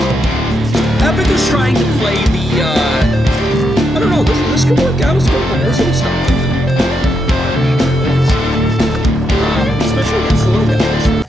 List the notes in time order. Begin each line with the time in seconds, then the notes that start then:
Already playing: C2 C3 G3 C4 G4 C5
0.00 snare
0.10 floor tom
0.23 D1 D2 A2 D3, kick, crash
0.51 D2 A2
0.74 D1 D2 A2 A4 C5, snare, crash
0.99 D1 D2 A2 A4, kick
1.03 C4
1.25 D1 D2 A2 D3 D4, kick, crash
1.29 G4
1.50 C2 D2 A2 F4
1.75 D1 D2 A2, snare, crash
2.00 D1 D2 A2 D3
2.26 D1 D2 A2, kick, crash
2.52 D2 A2 C5
2.76 D1 D2 A2 D3, snare, crash
3.01 D1 D2 A2 D5, kick
3.13 C5
3.26 D1 D2 A2 D3, kick, crash
3.40 G4
3.51 C2 D2 A2
3.76 D1 D2 A2 D4, snare, crash
4.02 E1 D2 A2
4.26 F1 F2 C3 F3, kick, crash
4.52 F2 C3
4.77 F1 F2 C3, snare, crash
5.02 F1 F2 C3, kick
5.26 F1 F2 C3 F3 G4, kick, crash
5.42 A4
5.52 D2 F2 C3 C5
5.65 D5
5.76 F1 F2 C3, snare, crash
6.00 F1 F2 C3 F3
6.26 F1 F2 C3, kick, crash
6.50 F2 C3
6.67 C5
6.76 F1 F2 C3 F3, snare, crash
6.92 D5
7.02 F1 F2 C3 A4, kick
7.28 F1 F2 C3 F3 C5, kick, crash
7.53 D2 F2 C3 A4
7.78 F1 F2 C3, snare, crash
8.04 F1 F2 C3
8.29 D1 D2 A2 D3 A3 F4 A4, kick, crash
8.54 D2 A2
8.79 D1 D2 A2, snare, crash
9.04 D1 D2 A2, kick
9.29 D1 D2 A2 D3 G4, kick, crash
9.43 A4
9.54 C2 D2 A2 C5
9.69 D5
9.79 D1 D2 A2, snare, crash
10.04 D1 D2 A2 D3
10.29 D1 D2 A2, kick, crash
10.55 D2 A2
10.69 C5
10.78 D1 D2 A2 D3, snare, crash
10.94 D5
11.04 D1 D2 A2 A4, kick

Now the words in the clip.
Epic is trying to play the. Uh, I don't know. This this could work out as a good publicity stunt for them. I'm sure it is. um, especially against the little guys.